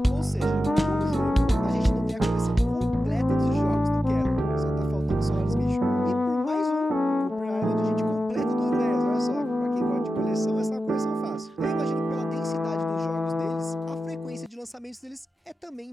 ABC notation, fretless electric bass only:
X:1
M:4/4
L:1/16
Q:"Swing 16ths" 1/4=83
K:G
V:1 name="Fretless electric bass" clef=bass
G,,,4 F,,,3 ^A,,, B,,,4 _B,,,3 B,,, | A,,,6- A,,, B,,, D,,4 ^G,,,4 | z16 | z16 |
z16 |]